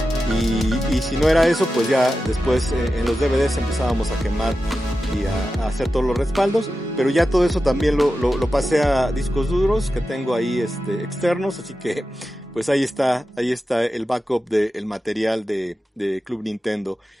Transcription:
Already playing: E1 C#3 F#3 G#3 B3 E4 F#4 G#4 C#5 E5
0.00 D#4 D#5
0.10 closed hi-hat
0.15 closed hi-hat
0.20 closed hi-hat
0.30 E1 B3 F#4 G#4 C#5 E5, high woodblock
0.40 E1 B3 F#4 G#4 C#5 F#5, kick, closed hi-hat
0.44 closed hi-hat
0.47 closed hi-hat
0.61 E1 B3 F#4 G#4 C#5 E5, kick, closed hi-hat, ride
0.72 C#4 C#5, high woodblock
0.81 closed hi-hat
0.92 C#4 C#5, kick, closed hi-hat
0.97 closed hi-hat
1.02 closed hi-hat
1.22 kick, closed hi-hat, open hi-hat
1.29 E1 B3 F#4 G#4 C#5 E5, closed hi-hat, high woodblock
1.43 B3 B4, snare, closed hi-hat
1.53 B3 F#4 G#4 C#5 E5, high woodblock
1.64 closed hi-hat
1.74 A3 B3 F#4 G#4 A4 C#5 G#5, snare, closed hi-hat
1.79 closed hi-hat
1.84 closed hi-hat
1.95 B3 F#4 G#4 C#5 F#5
2.05 B3 F#4 G#4 C#5 F#5, closed hi-hat
2.08 closed hi-hat
2.12 closed hi-hat
2.24 C#2 E3 B3 D#4 E4 F#4 C#5 D#5, kick, impact
2.56 E3 B3 D#4 F#4, kick
2.86 E3 B3 D#4 F#4, kick
2.98 C#2 B3 E4 F#4 C#5 D#5
3.07 E3 B3 D#4 F#4, snare, clap
3.18 C#2 B3 E4 F#4 C#5 D#5
3.38 E3 B3 D#4 F#4
3.59 C#2 B3 E4 F#4 C#5 D#5
3.68 C#2 E3 B3 D#4 E4 F#4 C#5 E5
3.89 A1 C#3 E3 A3 C#4 E4 G#4 C#5 E5, kick
4.20 E3 A3 C#4 G#4, kick
4.51 E3 A3 C#4 G#4, kick
4.62 A1 A3 E4 G#4 C#5 E5
4.71 E3 A3 C#4 G#4, snare, clap
4.83 A1 A3 E4 G#4 C#5 E5
4.93 kick
5.02 E3 A3 C#4 G#4, snare
5.13 kick
5.24 A2 A3 E4 G#4 C#5 E5
5.32 A1 E3 A3 C#4 E4 G#4 C#5 F#5
5.53 E3 F#3 G#3 C#4 F#4, kick
5.84 E3 G#3 C#4 F#4, kick
6.15 E3 G#3 C#4 F#4, kick
6.35 E3 G#3 C#4 F#4, snare, clap
6.66 E3 G#3 C#4 F#4
6.97 E3 G#3 C#4 F#4
7.17 E3 G#3 C#4 F#4, kick
7.48 E3 G#3 C#4 F#4, kick
7.79 E3 G#3 C#4 F#4, kick
8.00 E3 G#3 C#4 F#4, snare, clap
8.21 kick
8.31 E3 G#3 C#4 F#4, snare
8.42 kick
8.61 E3 G#3 C#4 F#4
8.80 E1 C#3 E3 F#3 G#3 C#4 E4, kick
8.86 F#4

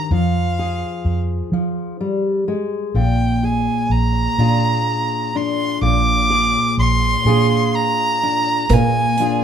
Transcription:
Already playing: G2 D#3 F3
0.11 F2 F3
0.15 F5
0.59 G#4
1.05 F2
1.52 F3
2.00 G3
2.48 G#3
2.94 A#1 A#2 G5
3.43 G#4 G#5
3.90 A#1 A#5
4.38 A#2 D4 F4 G#4
5.35 D4 C6
5.82 A#1 A#2 D6
6.30 G#4
6.78 A#1 C6
7.25 A#2 D4 F4 G#4
7.76 A#5
8.23 D4
8.69 A#2 A#4, kick, closed hi-hat
8.74 G#5
9.17 D4 F4 G#4, closed hi-hat

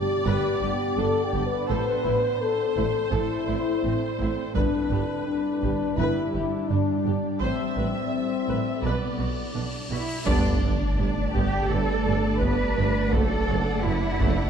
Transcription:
Already playing: B3 D4 G4 D5
0.26 G1 G2 G4 B4
0.62 G1 G2 G4
0.98 G1 G2 D4 A4
1.24 G4
1.34 G1 G2 G4
1.46 B4
1.69 A1 A2 C4 E4 A4 C5
2.05 A1 A2 E4
2.42 A4
2.77 A1 A2 E4
3.12 A1 A2 E4 A4
3.48 A1 A2 E4
3.84 A1 A2 C4
4.20 A1 A2 E4
4.55 G1 G2 G3 D4 G4 B4 D5, taiko
4.91 G1 G2 G4
5.27 D4
5.63 G1 G2 G4, taiko
5.97 G1 G2 E4 B4
6.35 G1 G2 G4
6.69 G1 G2 D4
7.05 G1 G2 G4
7.41 A1 A2 C4 C5 E5, cymbal swell
7.76 A1 A2 B4
8.48 A1 A2 B4
8.84 B1 B2 B3 B4 D5
9.19 B1 B2 F#4
9.55 B1 B2 D4
9.91 B1 B2 E4 F#4
10.25 G1 G2 G3 A3 B3 D4 G4 A4 B4 D5 A5, taiko, sub drop
10.62 G1 G2 A3
10.98 G1 G2 G3
11.34 G1 G2 B3 G4, taiko
11.68 G1 G2 G3 A3 B3 A4
12.06 G1 G2 G3
12.40 G1 G2 B3 B4, taiko
12.77 G1 G2 A3
13.11 F#1 F#2 F#3 A3 D4 F#4 A4 D5 F#5, taiko
13.48 F#1 F#2 F#3
13.84 F#1 F#2 D3 E4
14.20 F#1 F#2 A3, taiko

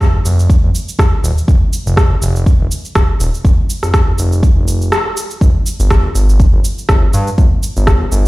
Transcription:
Already playing: F1
0.00 kick, cross-stick, cabasa
0.25 F1, cabasa
0.39 cabasa
0.50 kick, cabasa
0.63 F1
0.75 cabasa
0.89 cabasa
0.99 F1, kick, cross-stick, cabasa
1.23 D#1, cabasa
1.38 cabasa
1.48 F1, kick, cabasa
1.73 cabasa
1.86 F1, cabasa
1.97 kick, cross-stick, cabasa
2.22 F1, cabasa
2.36 cabasa
2.46 kick, cabasa
2.60 F1
2.71 cabasa
2.85 cabasa
2.95 F1, kick, cross-stick, cabasa
3.20 D#1, cabasa
3.34 cabasa
3.45 F1, kick, cabasa
3.70 cabasa
3.83 F1, cross-stick, cabasa
3.94 kick, cross-stick, cabasa
4.18 F1, cabasa
4.32 cabasa
4.43 kick, cabasa
4.56 F1
4.68 cabasa
4.82 cabasa
4.92 cross-stick, cabasa
5.17 cabasa
5.31 cabasa
5.41 G1, kick, cabasa
5.66 cabasa
5.79 G1, cabasa
5.90 kick, cross-stick, cabasa
6.15 G1, cabasa
6.29 cabasa
6.40 kick, cabasa
6.53 G1
6.64 cabasa
6.78 cabasa
6.89 G1, kick, cross-stick, cabasa
7.13 G2, cabasa
7.27 cabasa
7.38 G1, kick, cabasa
7.63 cabasa
7.76 G1, cabasa
7.87 kick, cross-stick, cabasa
8.12 G1, cabasa

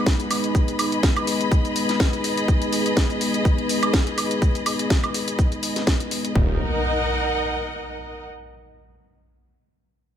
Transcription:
Already playing: G#3 B3 D#4 G#4 B4 D#5 F#5 B5
0.06 kick, snare, shaker
0.20 closed hi-hat, shaker
0.31 open hi-hat, high woodblock, shaker
0.44 closed hi-hat, shaker
0.55 kick, shaker
0.68 closed hi-hat, shaker
0.79 open hi-hat, high woodblock, shaker
0.92 closed hi-hat, shaker
1.03 kick, snare, shaker
1.16 closed hi-hat, high woodblock, shaker
1.27 open hi-hat, shaker
1.41 closed hi-hat, shaker
1.52 kick, shaker
1.65 closed hi-hat, shaker
1.76 open hi-hat, shaker
1.89 snare, closed hi-hat, shaker
2.00 kick, snare, shaker
2.13 closed hi-hat, shaker
2.24 open hi-hat, shaker
2.37 closed hi-hat, shaker
2.48 kick, shaker
2.62 closed hi-hat, shaker
2.73 open hi-hat, shaker
2.86 closed hi-hat, shaker
2.97 kick, snare, shaker
3.10 closed hi-hat, shaker
3.21 open hi-hat, shaker
3.34 closed hi-hat, shaker
3.45 kick, shaker
3.58 closed hi-hat
3.69 open hi-hat, shaker
3.83 closed hi-hat, high woodblock, shaker
3.94 kick, snare, shaker
4.07 closed hi-hat, shaker
4.18 open hi-hat, high woodblock, shaker
4.31 closed hi-hat, shaker
4.42 kick, shaker
4.55 closed hi-hat, shaker
4.66 open hi-hat, high woodblock, shaker
4.79 closed hi-hat, shaker
4.90 kick, snare, shaker
5.04 closed hi-hat, high woodblock, shaker
5.14 open hi-hat, shaker
5.28 closed hi-hat, shaker
5.39 kick, shaker
5.52 closed hi-hat, shaker
5.63 open hi-hat, shaker
5.76 snare, closed hi-hat, shaker
5.87 kick, snare, shaker
6.00 closed hi-hat, shaker
6.11 open hi-hat, shaker
6.25 closed hi-hat, shaker
6.35 D#1 D#4, kick, impact
6.43 A#4
6.51 D#5
6.57 F#5

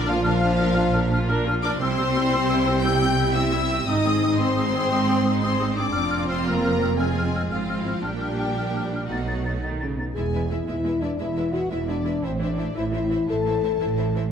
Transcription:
Already playing: A#1 A#2
0.06 F3 A#3 D4 F4 F5 F6
0.23 F3 D4 F4 A#4 F5 F6
0.41 A#3 D4 F4 F6
0.58 D4 A#4 F6
0.74 A#3 D4 F4 F6
0.94 D4 A#4 F6
1.11 A#3 D4 F4 F6
1.29 D4 A#4 F6
1.46 A#3 D4 F4 F6
1.62 D4 A#4 D5 D6 F6
1.79 C2 C3 G3 C4 E4 C5 C6 E6
1.98 C4 G4 E6
2.16 G3 C4 E4 E6
2.33 C4 G4 E6
2.50 G3 C4 E4 E6
2.67 C4 G4 E6
2.83 G3 C4 E4 G4 G5 E6 G6
3.01 C4 G4 E6
3.17 G3 C4 E4 E6
3.35 C4 E4 G4 E5 E6
3.52 G3 C4 E4 E6
3.70 C4 G4 E6
3.86 G#1 G#2 G#3 C4 D#4 D#5 D#6
4.05 C4 G#4 D#6
4.22 G#3 C4 D#4 D#6
4.39 C4 G#4 C5 C6 D#6
4.56 G#3 C4 D#4 D#6
4.73 C4 G#4 D#6
4.91 G#3 C4 D#4 D#6
5.08 C4 G#4 D#6
5.25 G#3 C4 D#4 D#6
5.41 C4 G#4 C5 C6 D#6
5.59 G#3 C4 D#4 D#6
5.76 C4 D4 G#4 D5 D6 D#6
5.92 F2 C4 F4 F6
5.96 F1 C4
6.11 C4 F6
6.28 C4 C5 C6 F6
6.45 A#3 C4 A#4 A#5 F6
6.65 C4 F6
6.82 C4 F6
6.99 G#3 C4 F4 G#4 G#5 F6
7.17 C4 F6
7.35 C4 F6
7.51 G#1 G#2 F3 C4 F4 F5 F6
7.68 C4 F6
7.78 E4
7.86 C4 F6
8.02 A#1 A#2 G3 A#3 D4 G4 G5 F6
8.21 D4 F6
8.38 D4 F6
8.56 D4 F6
8.74 D4 F6
8.92 D4 F6
9.07 B2 F#3 A3 D#4 F#4 F#5
9.11 B1 A6
9.26 D#4 A6
9.44 D#4 A6
9.62 D#3 D#4 A6
9.79 C#3 D#4 A6
9.98 B2 D#4 A6
10.14 E1 E2 G#3 E4 G#4 B4 E5 G#5
10.33 G#3 E4 B4 E5
10.50 G#3 E4 B4 E5
10.68 E1 E2 G#3 E4 B4 E5
10.84 G#3 E4 B4 E5
11.01 G#3 D4 E4 B4 D5 E5
11.19 E1 E2 G#3 E4 B4 E5
11.36 G#3 E4 B4 E5
11.53 G#3 E4 F#4 B4 E5 F#5
11.70 E1 E2 G#3 E4 B4 E5
11.87 G#3 D4 E4 B4 D5 E5
12.05 G#3 E4 B4 E5
12.22 A1 A2 E3 C4 E4 C5 E5
12.39 E3 D4 E4 C5 D5 E5
12.57 E3 E4 C5 E5
12.75 A1 A2 E3 E4 C5 E5
12.91 E3 E4 C5 E5
13.10 E3 E4 C5 E5
13.28 A1 A2 E3 E4 A4 C5 E5 A5
13.45 E3 E4 C5 E5
13.64 E3 E4 C5 E5
13.80 A1 A2 E3 E4 C5 E5
13.97 E3 E4 C5 E5
14.16 E3 E4 C5 E5

